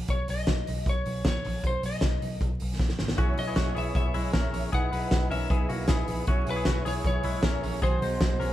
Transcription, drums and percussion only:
0.08 kick medium
0.08 closed hi-hat medium
0.28 open hi-hat medium
0.47 kick loud
0.47 snare loud
0.47 closed hi-hat medium
0.67 open hi-hat medium
0.86 kick medium
0.86 closed hi-hat medium
1.06 open hi-hat medium
1.25 kick loud
1.25 snare loud
1.25 closed hi-hat medium
1.45 open hi-hat medium
1.64 kick loud
1.64 closed hi-hat medium
1.83 open hi-hat medium
2.01 kick loud
2.01 snare loud
2.01 closed hi-hat medium
2.22 open hi-hat medium
2.41 kick medium
2.41 closed hi-hat medium
2.60 open hi-hat medium
2.79 kick loud
2.79 snare medium
2.89 snare medium
2.99 snare medium
3.08 snare medium
3.18 kick loud
3.18 closed hi-hat medium
3.38 open hi-hat medium
3.56 kick loud
3.56 snare loud
3.56 closed hi-hat medium
3.77 open hi-hat medium
3.95 kick loud
3.95 closed hi-hat medium
4.14 open hi-hat medium
4.33 kick loud
4.33 snare loud
4.33 closed hi-hat medium
4.54 open hi-hat medium
4.73 kick loud
4.73 closed hi-hat medium
4.93 open hi-hat medium
5.11 kick loud
5.11 snare loud
5.11 closed hi-hat medium
5.31 open hi-hat medium
5.50 kick loud
5.50 closed hi-hat medium
5.70 open hi-hat medium
5.88 kick loud
5.88 snare loud
5.88 closed hi-hat medium
6.08 open hi-hat medium
6.27 kick loud
6.27 closed hi-hat medium
6.47 open hi-hat medium
6.65 kick loud
6.65 snare loud
6.65 closed hi-hat medium
6.86 open hi-hat medium
7.04 kick loud
7.04 closed hi-hat medium
7.23 open hi-hat medium
7.43 kick loud
7.43 snare loud
7.43 closed hi-hat medium
7.63 open hi-hat medium
7.82 kick loud
7.82 closed hi-hat medium
8.02 open hi-hat medium
8.21 kick loud
8.21 snare loud
8.21 closed hi-hat medium
8.41 open hi-hat medium

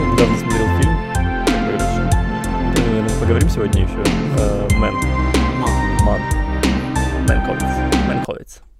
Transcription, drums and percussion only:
0.18 snare loud
0.18 closed hi-hat medium
0.50 open hi-hat medium
0.83 kick loud
0.83 closed hi-hat medium
1.15 kick medium
1.15 closed hi-hat medium
1.47 snare loud
1.47 closed hi-hat medium
1.79 open hi-hat medium
2.12 kick loud
2.12 closed hi-hat medium
2.44 closed hi-hat medium
2.76 snare loud
2.76 closed hi-hat medium
3.09 open hi-hat medium
3.41 kick loud
3.41 closed hi-hat medium
3.73 kick loud
3.73 closed hi-hat medium
4.05 snare loud
4.05 closed hi-hat medium
4.38 kick medium
4.38 open hi-hat medium
4.70 kick loud
4.70 closed hi-hat medium
5.02 closed hi-hat medium
5.34 snare loud
5.34 closed hi-hat medium
5.67 open hi-hat medium
5.99 kick loud
5.99 closed hi-hat loud
6.31 kick medium
6.31 closed hi-hat medium
6.63 snare loud
6.63 closed hi-hat medium
6.96 open hi-hat medium
7.28 kick loud
7.28 closed hi-hat medium
7.60 closed hi-hat medium
7.92 snare loud
7.92 closed hi-hat medium

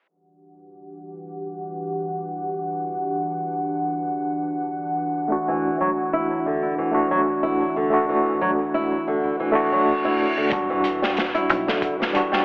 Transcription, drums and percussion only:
10.51 kick loud
10.51 closed hi-hat medium
10.84 closed hi-hat medium
11.03 snare soft
11.17 snare loud
11.17 closed hi-hat medium
11.35 closed hi-hat soft
11.50 closed hi-hat medium
11.68 snare soft
11.82 kick loud
11.82 closed hi-hat medium
12.02 snare medium
12.15 closed hi-hat medium
12.33 snare soft

